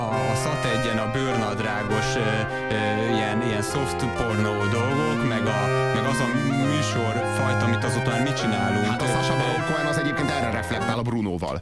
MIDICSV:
0, 0, Header, 1, 5, 480
1, 0, Start_track
1, 0, Key_signature, -3, "minor"
1, 0, Tempo, 600601
1, 83, Time_signature, 3, 2, 24, 8
1, 2483, Tempo, 587084
1, 5840, Key_signature, -4, "minor"
1, 6323, Tempo, 598802
1, 8842, End_track
2, 0, Start_track
2, 0, Title_t, "Trumpet"
2, 0, Program_c, 0, 56
2, 0, Note_on_c, 0, 74, 92
2, 84, Note_off_c, 0, 74, 0
2, 91, Note_on_c, 0, 72, 118
2, 318, Note_off_c, 0, 72, 0
2, 323, Note_on_c, 0, 75, 123
2, 1027, Note_off_c, 0, 75, 0
2, 1043, Note_on_c, 0, 74, 114
2, 1150, Note_off_c, 0, 74, 0
2, 1279, Note_on_c, 0, 71, 107
2, 1408, Note_on_c, 0, 72, 109
2, 1420, Note_off_c, 0, 71, 0
2, 1512, Note_off_c, 0, 72, 0
2, 1516, Note_on_c, 0, 70, 122
2, 1636, Note_off_c, 0, 70, 0
2, 1643, Note_on_c, 0, 67, 106
2, 1752, Note_on_c, 0, 68, 113
2, 1764, Note_off_c, 0, 67, 0
2, 1893, Note_on_c, 0, 65, 101
2, 1905, Note_off_c, 0, 68, 0
2, 2000, Note_on_c, 0, 67, 115
2, 2012, Note_off_c, 0, 65, 0
2, 2240, Note_on_c, 0, 72, 111
2, 2252, Note_off_c, 0, 67, 0
2, 2481, Note_off_c, 0, 72, 0
2, 2968, Note_on_c, 0, 68, 121
2, 3209, Note_on_c, 0, 70, 108
2, 3221, Note_off_c, 0, 68, 0
2, 3329, Note_off_c, 0, 70, 0
2, 3343, Note_on_c, 0, 74, 117
2, 3394, Note_off_c, 0, 74, 0
2, 3453, Note_on_c, 0, 72, 124
2, 3568, Note_off_c, 0, 72, 0
2, 3581, Note_on_c, 0, 68, 102
2, 3692, Note_off_c, 0, 68, 0
2, 3703, Note_on_c, 0, 70, 117
2, 3813, Note_off_c, 0, 70, 0
2, 3826, Note_on_c, 0, 74, 118
2, 3876, Note_off_c, 0, 74, 0
2, 3947, Note_on_c, 0, 72, 125
2, 4171, Note_on_c, 0, 74, 118
2, 4183, Note_off_c, 0, 72, 0
2, 4408, Note_off_c, 0, 74, 0
2, 4419, Note_on_c, 0, 75, 127
2, 4882, Note_off_c, 0, 75, 0
2, 4900, Note_on_c, 0, 72, 127
2, 5128, Note_on_c, 0, 74, 127
2, 5140, Note_off_c, 0, 72, 0
2, 5263, Note_on_c, 0, 77, 123
2, 5276, Note_off_c, 0, 74, 0
2, 5377, Note_on_c, 0, 75, 127
2, 5389, Note_off_c, 0, 77, 0
2, 5604, Note_on_c, 0, 77, 115
2, 5616, Note_off_c, 0, 75, 0
2, 5845, Note_on_c, 0, 80, 127
2, 5857, Note_off_c, 0, 77, 0
2, 6444, Note_off_c, 0, 80, 0
2, 6452, Note_on_c, 0, 79, 119
2, 6503, Note_off_c, 0, 79, 0
2, 6567, Note_on_c, 0, 77, 127
2, 6682, Note_off_c, 0, 77, 0
2, 6690, Note_on_c, 0, 75, 118
2, 6806, Note_on_c, 0, 78, 127
2, 6818, Note_off_c, 0, 75, 0
2, 7275, Note_off_c, 0, 78, 0
2, 7280, Note_on_c, 0, 79, 127
2, 7760, Note_on_c, 0, 76, 127
2, 7772, Note_off_c, 0, 79, 0
2, 8073, Note_off_c, 0, 76, 0
2, 8251, Note_on_c, 0, 77, 127
2, 8470, Note_off_c, 0, 77, 0
2, 8728, Note_on_c, 0, 73, 116
2, 8835, Note_off_c, 0, 73, 0
2, 8842, End_track
3, 0, Start_track
3, 0, Title_t, "Oboe"
3, 0, Program_c, 1, 68
3, 93, Note_on_c, 1, 65, 102
3, 560, Note_on_c, 1, 63, 85
3, 572, Note_off_c, 1, 65, 0
3, 797, Note_on_c, 1, 60, 85
3, 809, Note_off_c, 1, 63, 0
3, 1048, Note_on_c, 1, 62, 88
3, 1060, Note_off_c, 1, 60, 0
3, 1508, Note_off_c, 1, 62, 0
3, 1513, Note_on_c, 1, 67, 104
3, 1989, Note_off_c, 1, 67, 0
3, 1997, Note_on_c, 1, 63, 100
3, 2471, Note_off_c, 1, 63, 0
3, 2490, Note_on_c, 1, 64, 96
3, 2970, Note_on_c, 1, 65, 117
3, 2982, Note_off_c, 1, 64, 0
3, 4399, Note_off_c, 1, 65, 0
3, 4403, Note_on_c, 1, 67, 116
3, 4874, Note_off_c, 1, 67, 0
3, 4883, Note_on_c, 1, 63, 107
3, 5187, Note_off_c, 1, 63, 0
3, 5355, Note_on_c, 1, 60, 97
3, 5804, Note_off_c, 1, 60, 0
3, 5839, Note_on_c, 1, 65, 114
3, 6312, Note_off_c, 1, 65, 0
3, 6319, Note_on_c, 1, 63, 110
3, 6790, Note_off_c, 1, 63, 0
3, 6794, Note_on_c, 1, 61, 101
3, 7032, Note_off_c, 1, 61, 0
3, 7041, Note_on_c, 1, 63, 94
3, 7148, Note_off_c, 1, 63, 0
3, 7283, Note_on_c, 1, 64, 109
3, 7769, Note_on_c, 1, 67, 116
3, 7781, Note_off_c, 1, 64, 0
3, 8238, Note_on_c, 1, 65, 101
3, 8250, Note_off_c, 1, 67, 0
3, 8480, Note_off_c, 1, 65, 0
3, 8493, Note_on_c, 1, 63, 84
3, 8720, Note_off_c, 1, 63, 0
3, 8725, Note_on_c, 1, 61, 98
3, 8842, Note_off_c, 1, 61, 0
3, 8842, End_track
4, 0, Start_track
4, 0, Title_t, "Lute"
4, 0, Program_c, 2, 24
4, 64, Note_on_c, 2, 60, 65
4, 77, Note_on_c, 2, 67, 63
4, 89, Note_on_c, 2, 48, 67
4, 533, Note_off_c, 2, 48, 0
4, 558, Note_off_c, 2, 60, 0
4, 568, Note_on_c, 2, 60, 70
4, 1009, Note_off_c, 2, 67, 0
4, 1012, Note_off_c, 2, 60, 0
4, 1017, Note_on_c, 2, 65, 67
4, 1028, Note_on_c, 2, 67, 67
4, 1039, Note_on_c, 2, 47, 73
4, 1487, Note_off_c, 2, 47, 0
4, 1490, Note_off_c, 2, 65, 0
4, 1493, Note_on_c, 2, 63, 62
4, 1496, Note_off_c, 2, 67, 0
4, 1505, Note_on_c, 2, 67, 68
4, 1515, Note_on_c, 2, 48, 70
4, 1968, Note_off_c, 2, 48, 0
4, 1991, Note_on_c, 2, 60, 72
4, 2435, Note_off_c, 2, 60, 0
4, 2439, Note_on_c, 2, 58, 68
4, 2441, Note_off_c, 2, 63, 0
4, 2447, Note_off_c, 2, 67, 0
4, 2452, Note_on_c, 2, 64, 67
4, 2462, Note_on_c, 2, 67, 72
4, 2478, Note_on_c, 2, 48, 74
4, 2927, Note_off_c, 2, 58, 0
4, 2931, Note_on_c, 2, 60, 68
4, 2932, Note_off_c, 2, 48, 0
4, 2937, Note_off_c, 2, 64, 0
4, 2942, Note_off_c, 2, 67, 0
4, 2946, Note_on_c, 2, 65, 67
4, 2956, Note_on_c, 2, 68, 65
4, 2967, Note_on_c, 2, 41, 72
4, 3416, Note_off_c, 2, 41, 0
4, 3453, Note_on_c, 2, 44, 73
4, 3880, Note_off_c, 2, 60, 0
4, 3897, Note_off_c, 2, 44, 0
4, 3923, Note_on_c, 2, 46, 81
4, 4362, Note_off_c, 2, 65, 0
4, 4363, Note_on_c, 2, 60, 68
4, 4367, Note_off_c, 2, 68, 0
4, 4371, Note_off_c, 2, 46, 0
4, 4380, Note_on_c, 2, 67, 67
4, 4391, Note_on_c, 2, 72, 74
4, 4403, Note_on_c, 2, 48, 82
4, 4850, Note_off_c, 2, 48, 0
4, 4880, Note_on_c, 2, 46, 78
4, 5311, Note_off_c, 2, 60, 0
4, 5320, Note_off_c, 2, 67, 0
4, 5326, Note_off_c, 2, 72, 0
4, 5327, Note_off_c, 2, 46, 0
4, 5333, Note_on_c, 2, 60, 74
4, 5346, Note_on_c, 2, 65, 73
4, 5358, Note_on_c, 2, 72, 76
4, 5372, Note_on_c, 2, 44, 84
4, 5793, Note_off_c, 2, 60, 0
4, 5802, Note_on_c, 2, 60, 72
4, 5805, Note_off_c, 2, 65, 0
4, 5813, Note_off_c, 2, 44, 0
4, 5815, Note_on_c, 2, 65, 70
4, 5818, Note_off_c, 2, 72, 0
4, 5828, Note_on_c, 2, 72, 74
4, 5837, Note_on_c, 2, 44, 82
4, 6289, Note_off_c, 2, 44, 0
4, 6329, Note_on_c, 2, 48, 79
4, 6753, Note_off_c, 2, 60, 0
4, 6760, Note_off_c, 2, 65, 0
4, 6766, Note_off_c, 2, 72, 0
4, 6769, Note_on_c, 2, 61, 72
4, 6772, Note_off_c, 2, 48, 0
4, 6780, Note_on_c, 2, 66, 70
4, 6793, Note_on_c, 2, 70, 74
4, 6807, Note_on_c, 2, 46, 79
4, 7244, Note_off_c, 2, 61, 0
4, 7247, Note_on_c, 2, 60, 70
4, 7250, Note_off_c, 2, 46, 0
4, 7254, Note_off_c, 2, 66, 0
4, 7258, Note_on_c, 2, 64, 73
4, 7260, Note_off_c, 2, 70, 0
4, 7270, Note_on_c, 2, 70, 69
4, 7280, Note_on_c, 2, 48, 82
4, 7727, Note_off_c, 2, 48, 0
4, 7759, Note_on_c, 2, 52, 76
4, 8196, Note_off_c, 2, 60, 0
4, 8202, Note_off_c, 2, 64, 0
4, 8205, Note_on_c, 2, 60, 65
4, 8208, Note_off_c, 2, 70, 0
4, 8209, Note_off_c, 2, 52, 0
4, 8219, Note_on_c, 2, 65, 71
4, 8230, Note_on_c, 2, 68, 68
4, 8241, Note_on_c, 2, 41, 80
4, 8679, Note_off_c, 2, 60, 0
4, 8682, Note_on_c, 2, 58, 64
4, 8689, Note_off_c, 2, 41, 0
4, 8690, Note_off_c, 2, 68, 0
4, 8694, Note_on_c, 2, 67, 69
4, 8696, Note_off_c, 2, 65, 0
4, 8717, Note_on_c, 2, 46, 67
4, 8842, Note_off_c, 2, 46, 0
4, 8842, Note_off_c, 2, 58, 0
4, 8842, Note_off_c, 2, 67, 0
4, 8842, End_track
5, 0, Start_track
5, 0, Title_t, "Cello"
5, 0, Program_c, 3, 42
5, 78, Note_on_c, 3, 48, 100
5, 553, Note_on_c, 3, 60, 84
5, 565, Note_off_c, 3, 48, 0
5, 1031, Note_off_c, 3, 60, 0
5, 1035, Note_on_c, 3, 47, 90
5, 1512, Note_on_c, 3, 48, 98
5, 1524, Note_off_c, 3, 47, 0
5, 1999, Note_off_c, 3, 48, 0
5, 2004, Note_on_c, 3, 60, 86
5, 2487, Note_on_c, 3, 48, 93
5, 2499, Note_off_c, 3, 60, 0
5, 2957, Note_off_c, 3, 48, 0
5, 2962, Note_on_c, 3, 41, 98
5, 3436, Note_off_c, 3, 41, 0
5, 3445, Note_on_c, 3, 44, 92
5, 3925, Note_on_c, 3, 46, 101
5, 3937, Note_off_c, 3, 44, 0
5, 4409, Note_on_c, 3, 48, 113
5, 4421, Note_off_c, 3, 46, 0
5, 4889, Note_on_c, 3, 46, 101
5, 4901, Note_off_c, 3, 48, 0
5, 5366, Note_on_c, 3, 44, 94
5, 5378, Note_off_c, 3, 46, 0
5, 5839, Note_off_c, 3, 44, 0
5, 5844, Note_on_c, 3, 44, 117
5, 6329, Note_on_c, 3, 48, 101
5, 6341, Note_off_c, 3, 44, 0
5, 6813, Note_on_c, 3, 46, 95
5, 6825, Note_off_c, 3, 48, 0
5, 7282, Note_off_c, 3, 46, 0
5, 7287, Note_on_c, 3, 48, 107
5, 7753, Note_off_c, 3, 48, 0
5, 7767, Note_on_c, 3, 52, 88
5, 8248, Note_on_c, 3, 41, 98
5, 8260, Note_off_c, 3, 52, 0
5, 8729, Note_on_c, 3, 46, 99
5, 8741, Note_off_c, 3, 41, 0
5, 8842, Note_off_c, 3, 46, 0
5, 8842, End_track
0, 0, End_of_file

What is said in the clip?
a, a Sat egyen a bőrnadrágos ö, ö, ilyen, ilyen soft pornó dolgok, meg, a, meg az a műsor fajta, amit azóta már mi csinálunk. Hát a Sasha Baron Cohen az egyébként erre reflektál a Brunoval.